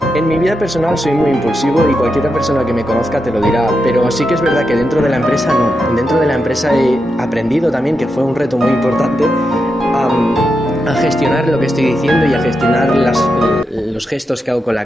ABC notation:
X:1
M:6/8
L:1/16
Q:3/8=71
K:Fm
V:1 name="Grand piano"
[cc']6 [Bb] [Aa] [Ff] [Gg] [Aa] [Bb] | [cc'] [dd'] [ee']2 [dd']4 [cc']4 | [Bb]2 [cc']4 [=e=e']2 [gg']4 | [K:Bbm] z2 [ee']2 [dd']2 [cc']2 [=A=a]4 |
[Bb]8- [Bb]2 z2 | [ee']2 [dd']2 [cc']2 [Bb]2 [Aa]2 [Bb]2 | [=A=a]4 [Ff]2 [Bb]6 | [aa']2 [gg']2 [ff']2 [ee']2 [dd']2 [ee']2 |]
V:2 name="Grand piano" clef=bass
C,,2 [A,F]4 C,,2 [G,C=E]4 | [F,,,F,,]2 [A,CF]6 [A,CF]4 | C,,2 [G,B,=E]6 [G,B,E]4 | [K:Bbm] [E,,,E,,]2 [G,CE]4 F,,2 [F,CE]4 |
[B,,,B,,]2 [F,B,D]6 [F,B,D]4 | [B,,,B,,]2 [F,D]2 [F,D]2 [B,,,B,,]2 [F,D]2 [F,D]2 | [C,,,C,,]2 [F,CE]2 [F,CE]2 [D,,,D,,]2 [F,B,D]2 [F,B,D]2 | [E,,,E,,]2 [G,B,G]2 [G,B,G]2 [E,,,E,,]2 [G,B,G]2 [G,B,G]2 |]